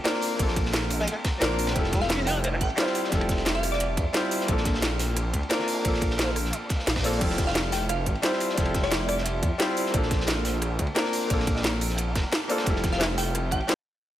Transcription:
Already playing: grand piano A#3 C4 D4 F4 A4
0.04 grand piano A#3 C4 D4 F4 A#4, snare, closed hi-hat, ride
0.14 cross-stick, snare
0.21 open hi-hat
0.36 detuned saw bass A#1, grand piano A#3 C4 D4, kick, closed hi-hat, ride
0.41 grand piano F4 A4
0.48 cross-stick, snare
0.56 kick, closed hi-hat, ride
0.65 snare
0.74 snare, closed hi-hat, ride
0.82 cross-stick
0.90 open hi-hat, ride
0.99 snare
1.07 closed hi-hat, ride
1.24 kick, snare, closed hi-hat, ride
1.40 detuned saw bass A#1, grand piano A#3 C4 D4 F4 A#4, snare, closed hi-hat, ride
1.59 open hi-hat, ride
1.67 snare, ride
1.73 detuned saw bass F1, grand piano G3 C4 E4, kick, closed hi-hat, ride
1.77 grand piano F4 A4
1.84 snare
1.93 kick, snare, closed hi-hat, ride
2.02 synth pluck F5, snare
2.09 snare, closed hi-hat, ride
2.27 synth pluck G5, snare, open hi-hat, ride
2.44 cross-stick, closed hi-hat, ride
2.61 detuned saw bass A1, synth pluck G5, kick, closed hi-hat, ride
2.70 ride
2.76 grand piano G3 C4 E4 F4 C5, snare, closed hi-hat, ride
2.87 cross-stick, snare
2.95 open hi-hat, ride
3.04 snare
3.09 detuned saw bass F1, grand piano G3 C4 E4, kick, snare, closed hi-hat, ride
3.14 grand piano F4 A4
3.21 cross-stick, ride
3.29 kick, snare, closed hi-hat
3.38 snare, ride
3.46 snare, closed hi-hat, ride
3.55 synth pluck F5, cross-stick
3.63 cross-stick, open hi-hat, ride
3.72 synth pluck D5, snare
3.80 closed hi-hat, ride
3.97 detuned saw bass F2, kick, closed hi-hat, ride
4.13 grand piano G3 C4 E4 F4 C5, snare, closed hi-hat, ride
4.31 open hi-hat, ride
4.41 snare
4.45 detuned saw bass A#1, grand piano A#3 C4 D4, kick, closed hi-hat, ride
4.50 grand piano F4 A4
4.57 snare
4.65 kick, snare, closed hi-hat, ride
4.74 snare
4.82 snare, closed hi-hat, ride
4.99 snare, open hi-hat, ride
5.16 cross-stick, closed hi-hat, ride
5.34 detuned saw bass D2, kick, closed hi-hat, ride
5.43 ride
5.49 grand piano A#3 C4 D4 F4 A#4, snare, closed hi-hat, ride
5.59 cross-stick, snare
5.68 open hi-hat
5.82 detuned saw bass A#1, grand piano A#3 C4 D4, kick, closed hi-hat, ride
5.86 grand piano F4 A4
5.94 cross-stick, snare
6.01 kick, closed hi-hat, ride
6.10 snare
6.19 snare, closed hi-hat, ride
6.28 cross-stick
6.36 cross-stick, open hi-hat, ride
6.45 snare
6.53 closed hi-hat, ride
6.69 kick, snare, closed hi-hat, ride
6.79 snare
6.87 detuned saw bass A#1, snare, closed hi-hat, open hi-hat
6.96 kick, snare, ride
7.03 grand piano A#3 C4 D4 F4 A4, snare, open hi-hat
7.13 open hi-hat
7.18 detuned saw bass F1, grand piano G3 C4 E4, kick, closed hi-hat, ride, crash
7.23 grand piano F4 A4
7.30 snare
7.38 kick, snare, closed hi-hat, ride
7.47 synth pluck F5, snare
7.55 snare, closed hi-hat, ride
7.72 synth pluck G5, snare, open hi-hat, ride
7.89 synth pluck F5, cross-stick, closed hi-hat, ride
8.06 detuned saw bass A1, kick, closed hi-hat, ride
8.15 ride
8.22 grand piano G3 C4 E4 F4 C5, snare, closed hi-hat, ride
8.32 cross-stick, snare
8.40 open hi-hat, ride
8.50 snare
8.54 detuned saw bass F1, grand piano G3 C4 E4, kick, snare, closed hi-hat, ride
8.59 grand piano F4 A4
8.65 cross-stick, ride
8.74 kick, snare, closed hi-hat
8.83 synth pluck D5, snare, ride
8.92 snare, closed hi-hat, ride
9.00 cross-stick
9.09 synth pluck D5, cross-stick, open hi-hat, ride
9.18 snare
9.26 closed hi-hat, ride
9.43 detuned saw bass F2, kick, closed hi-hat, ride
9.58 grand piano G3 C4 E4 F4 C5, snare, closed hi-hat, ride
9.77 open hi-hat, ride
9.86 snare
9.91 detuned saw bass A#1, grand piano A#3 C4 D4, kick, closed hi-hat, ride
9.96 grand piano F4 A4
10.03 snare
10.11 kick, snare, closed hi-hat, ride
10.20 snare
10.27 snare, closed hi-hat, ride
10.45 snare, open hi-hat, ride
10.62 cross-stick, closed hi-hat, ride
10.79 detuned saw bass D2, kick, closed hi-hat, ride
10.87 ride
10.95 grand piano A#3 C4 D4 F4 A#4, snare, closed hi-hat, ride
11.04 cross-stick, snare
11.13 open hi-hat
11.27 detuned saw bass A#1, grand piano A#3 C4 D4, kick, closed hi-hat, ride
11.32 grand piano F4 A4
11.39 cross-stick, snare
11.47 kick, closed hi-hat, ride
11.56 snare
11.64 snare, closed hi-hat, ride
11.73 cross-stick
11.81 open hi-hat, ride
11.90 snare
11.98 closed hi-hat, ride
12.15 detuned saw bass F1, kick, snare, closed hi-hat, ride
12.32 snare, closed hi-hat, ride
12.48 grand piano A#3 C4 D4 F4 A4, open hi-hat, ride
12.58 snare, ride
12.63 detuned saw bass F1, grand piano G3 C4 E4, kick, closed hi-hat, ride
12.68 grand piano F4 A4
12.76 snare
12.84 kick, snare, closed hi-hat, ride
12.92 synth pluck F5, snare
13.01 snare, closed hi-hat, ride
13.17 synth pluck G5, snare, open hi-hat, ride
13.35 cross-stick, closed hi-hat, ride
13.51 detuned saw bass A1, synth pluck G5, kick, closed hi-hat, ride
13.60 ride
13.67 grand piano G3 C4 E4 F4 C5, snare, closed hi-hat, ride

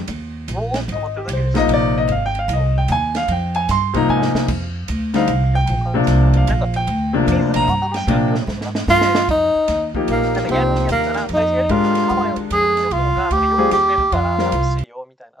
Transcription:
0.08 upright bass D#2, hi-hat pedal, ride
0.48 upright bass A#1, hi-hat pedal, ride
0.74 snare, ride
0.88 upright bass G#1, ride
0.92 grand piano D#5
1.17 grand piano G4
1.28 upright bass C2, hi-hat pedal, ride
1.33 grand piano C5
1.54 grand piano C3 F3 A#3 D#4 D#5, snare, ride
1.68 upright bass A#1, ride
1.74 grand piano D5
1.98 grand piano D#5
2.08 upright bass G#1, ride
2.12 grand piano F5
2.26 grand piano G5
2.35 ride
2.39 grand piano F5
2.48 upright bass C2, hi-hat pedal, ride
2.53 grand piano D#5
2.78 grand piano G5
2.88 upright bass D#2, grand piano G#5, hi-hat pedal, ride
3.15 grand piano F5, snare, ride
3.28 upright bass F2, ride
3.32 grand piano G5
3.55 grand piano G#5, ride
3.68 upright bass G2, grand piano C6, snare, hi-hat pedal, ride
3.94 grand piano C3 F3 A#3 D#4 A#5, kick, ride
4.09 upright bass G#2, grand piano G#5
4.22 snare
4.34 muted upright bass stroke, snare
4.48 upright bass F2, kick, crash
4.88 upright bass D2, hi-hat pedal, ride
5.14 grand piano D3 G3 C4 D#4 F5, snare, ride
5.27 upright bass C2, hi-hat pedal, ride
5.55 grand piano G5
5.67 upright bass A#1, ride
5.94 grand piano C3 F3 A#3 D4
6.07 upright bass C2, snare, hi-hat pedal, ride
6.34 grand piano F5, kick, ride
6.47 upright bass A#1, hi-hat pedal, ride
6.74 grand piano G5, ride
6.87 upright bass D2, ride
7.13 grand piano C3 F3 A#3 D4
7.27 upright bass F2, hi-hat pedal, ride
7.41 upright bass D2
7.54 upright bass A#1, grand piano A#5, ride
7.68 upright bass G2, hi-hat pedal
7.94 grand piano G5, snare, ride
8.07 upright bass A#2, grand piano C3 F3 A#3 D4, ride
8.35 snare
8.47 upright bass G#2, snare
8.61 snare
8.75 snare
8.87 upright bass G2, tenor saxophone F4, snare, hi-hat pedal
9.01 snare
9.15 snare
9.28 upright bass F2, tenor saxophone D#4, kick, crash
9.55 muted upright bass stroke
9.68 upright bass D#2, snare, hi-hat pedal, ride
9.94 grand piano F3 A#3 D#4 G4, kick
10.08 upright bass A#1, tenor saxophone A#3, hi-hat pedal, ride
10.22 snare
10.35 snare, ride
10.48 upright bass C2, grand piano F3 A#3 D#4 G4, tenor saxophone C4, ride
10.75 snare
10.89 upright bass D#2, tenor saxophone A#3, hi-hat pedal, ride
11.03 snare
11.14 snare, ride
11.29 upright bass F2, ride
11.34 tenor saxophone D#4
11.69 upright bass G#2, grand piano G#3 D4 G4 A#4, tenor saxophone F4, ride
11.83 snare
11.95 snare, ride
12.09 upright bass G2, hi-hat pedal
12.36 muted upright bass stroke, ride
12.50 upright bass F2, tenor saxophone G#4, hi-hat pedal, ride
12.77 snare, ride
12.90 upright bass C2, tenor saxophone F4, ride
13.17 kick
13.30 upright bass D2, tenor saxophone G4, ride
13.58 grand piano G3 C4 F4 G#4
13.71 upright bass D#2, tenor saxophone G4, snare, hi-hat pedal, ride
13.98 kick
14.12 upright bass F2, tenor saxophone F4, ride
14.38 grand piano G3 C4 F4 A#4, snare
14.51 upright bass C2, hi-hat pedal, ride
14.79 ride

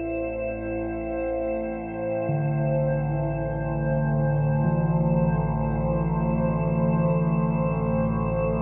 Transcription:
Already playing: synth drone A1, analog synth pad A3 E4 C5 E5, ambient pad C5
2.29 singing bowl D3
4.64 singing bowl E3

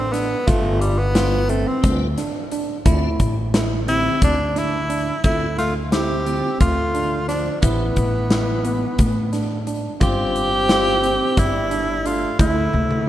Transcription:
Already playing: upright bass A1, tenor saxophone C4
0.12 tenor saxophone B3, tine electric piano D4, snare, closed hi-hat
0.47 upright bass G1, tenor saxophone A3, tine electric piano F4, kick, closed hi-hat
0.81 tenor saxophone G3, closed hi-hat
0.98 tenor saxophone B3
1.14 tonewheel organ G3 D4 F4 C5, tine electric piano F4, snare, closed hi-hat
1.49 tenor saxophone A3, tine electric piano C4, closed hi-hat
1.68 tenor saxophone C4
1.82 upright bass D2, tonewheel organ G3 D4 F4 B4, kick, closed hi-hat
2.18 tine electric piano D4, snare, closed hi-hat
2.51 tine electric piano D4, closed hi-hat
2.85 upright bass D2, tonewheel organ D3 C4 E4 F4, tine electric piano E4, kick, closed hi-hat
3.20 upright bass A1, kick, closed hi-hat
3.54 tine electric piano E4, snare, closed hi-hat
3.87 tonewheel organ D3 C4 E4 G4, tine electric piano C4, tenor saxophone E4, closed hi-hat
4.22 upright bass D2, tenor saxophone D4, kick, closed hi-hat
4.56 tine electric piano D4, tenor saxophone E4, snare, closed hi-hat
4.90 tine electric piano D4, closed hi-hat
5.24 upright bass D2, tonewheel organ D3 C4 E4 F4, alto saxophone A3, tenor saxophone E4, tine electric piano E5, kick, closed hi-hat
5.58 alto saxophone A3, tenor saxophone F4, snare, closed hi-hat
5.91 alto saxophone C4, tine electric piano E4, tenor saxophone G4, snare, closed hi-hat
6.26 tonewheel organ D3 C4 E4 F4, tine electric piano C4, closed hi-hat
6.60 upright bass D2, alto saxophone A3, tenor saxophone F4, kick, closed hi-hat
6.94 tine electric piano D4, closed hi-hat
7.28 alto saxophone F3, tine electric piano D4, tenor saxophone D4, snare, closed hi-hat
7.61 upright bass A1, alto saxophone E3, tonewheel organ A3 G4 B4 C5, tenor saxophone B3, tine electric piano E4, kick, closed hi-hat
7.96 upright bass A1, kick, closed hi-hat
8.30 tine electric piano E4, snare, closed hi-hat
8.65 tine electric piano B3, closed hi-hat
8.99 upright bass A2, kick, closed hi-hat
9.33 tine electric piano D4, snare, closed hi-hat
9.67 tine electric piano D4, closed hi-hat
10.00 upright bass G1, tonewheel organ G3 D4 F4 C5, alto saxophone C4, tine electric piano F4, tenor saxophone G4, kick, closed hi-hat
10.36 closed hi-hat
10.69 tine electric piano F4, snare, closed hi-hat
11.03 tine electric piano C4, closed hi-hat
11.37 upright bass G1, alto saxophone G3, tenor saxophone E4, kick, snare, closed hi-hat
11.71 tine electric piano D4, closed hi-hat
12.05 alto saxophone A3, tine electric piano D4, tenor saxophone F4, closed hi-hat
12.39 upright bass D2, alto saxophone A3, tine electric piano E4, tenor saxophone E4, kick, closed hi-hat
12.73 upright bass D2, high tom
12.91 high tom

